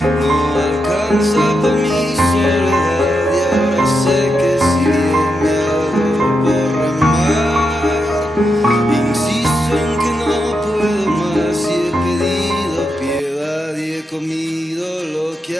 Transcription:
grand piano
Already playing: D#2 C6
0.04 C4 G#4
0.30 C6
0.55 C4 G#4
0.84 D#5
1.10 G#3 G#4
1.36 D#3 C6
1.63 C4 G#4
1.90 D#5
2.18 F2 C6
2.44 C#4 G#4
2.72 C6
2.99 C#4 G#4
3.26 C#5
3.52 G#3 G#4
3.78 C3 C6
4.06 C#4 G#4
4.34 C#5
4.61 F2 C6
4.85 D#4 G#4
5.13 C6
5.41 D#4 G#4
5.67 D#5
5.93 G#3 G#4
6.20 C3 C6
6.46 D#4 G#4
6.74 D#5
7.01 D#2 C#6
7.27 D#4 G#4
7.56 C#6
7.82 D#4 G#4
8.10 D#5
8.37 G#3 G#4
8.64 A#2 G#5 C#6 D#6
8.71 C#7
8.89 D#4 G#4
9.17 D#5
9.44 D#2 C6
9.72 D#4 G#4
9.98 C6
10.26 D#4 G#4
10.53 D#5
10.80 G#3 G#4
11.07 D#3 C6
11.35 D#4 G#4
11.64 D#5
11.93 F2 C6
12.20 C#4 G#4
12.50 C6
12.78 C#4 G#4
13.08 C#5

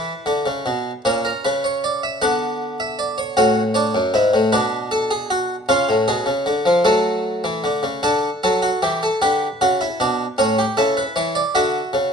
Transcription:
harpsichord
Already playing: E3 E4 B4
0.26 D3
0.46 C#3
0.66 B2
1.05 A#2 C#4 C#5
1.25 A#4
1.45 C#3 B4
1.64 C#5
1.84 D5
2.03 E5
2.22 D3 B3 F#5
2.80 E5
2.99 D5
3.18 C#5
3.37 A2 C#4 F#4
3.74 D4 C#5
3.95 F#2
4.14 G#2 E4
4.34 A2
4.52 B2 D4 B4
4.91 A4
5.11 G#4
5.30 F#4
5.69 C#3 C#4 F4
5.89 A2
6.08 B2 G#4
6.26 C#3
6.46 D3
6.66 F3
6.85 F#3 A3 A4
7.44 E3
7.64 D3
7.83 C#3
8.03 D3 D4 A4
8.43 F#3 A4
8.62 F#4
8.82 E3 G4
9.03 A4
9.22 D3 G4 B4
9.61 C#3 F#4
9.81 E4
10.00 B2 D4
10.38 A2 C#4 C#5
10.58 G4
10.77 C#3 E4 A4
10.97 B4
11.16 E3 C#5
11.35 D5
11.55 D3 F#4 E5
11.93 C#3

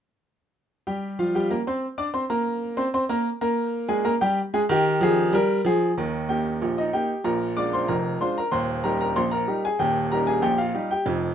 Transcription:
upright piano
0.87 G3 G4 G5
1.19 F3 F4 F5
1.35 G3 G4 G5
1.51 A#3 A#4 A#5
1.67 C4 C5 C6
1.98 D4 D5 D6
2.14 C4 C5 C6
2.30 A#3 A#4 A#5
2.77 C4 C5 C6
2.94 C4 C5 C6
3.09 A#3 A#4 A#5
3.41 A#3 A#4 A#5
3.88 G#3 G#4 G#5
4.05 A#3 A#4 A#5
4.21 G3 G4 G5
4.54 G#3 G#4 G#5
4.69 D#3 G4
5.01 F3 G#4
5.33 G3 A#4
5.65 F3 G#4
5.97 D#2 D#3
6.29 A#3 D#4 G4 G5
6.62 A#1 A#2
6.78 D#4 D#5
6.93 A#3 D#4 G4 G5
7.24 A#1 A#2 A#4 A#5
7.57 G#3 D4 F4 D5 D6
7.73 C5 C6
7.88 F1 F2 A#4 A#5
8.21 G#3 D4 F4 C5 C6
8.38 A#4 A#5
8.51 D#1 D#2 C5 C6
8.84 G3 D#4 G4 A#4 A#5
9.01 A#4 A#5
9.16 A#1 A#2 C5 C6
9.31 A#4 A#5
9.47 G3 D#4 G4
9.65 G#4 G#5
9.79 D#1 D#2 G4 G5
10.12 G3 D#4 G4 A#4 A#5
10.27 G#4 G#5
10.42 A#1 A#2 G4 G5
10.58 F4 F5
10.74 G3 D#4 G4
10.91 G4 G5
11.06 F1 F2

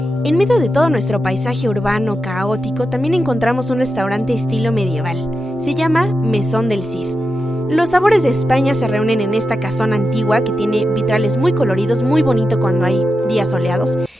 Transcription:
ambient pad
Already playing: C3 C4 F4 A#4 D5
4.19 C3
4.59 C4
4.74 F4
6.11 A4
7.99 C5

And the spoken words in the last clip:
En medio de todo nuestro paisaje urbano caótico también encontramos un restaurante estilo medieval. Se llama Mesón del Cid. Los sabores de España se reúnen en esta casona antigua que tiene vitrales muy coloridos, muy bonito cuando hay días soleados.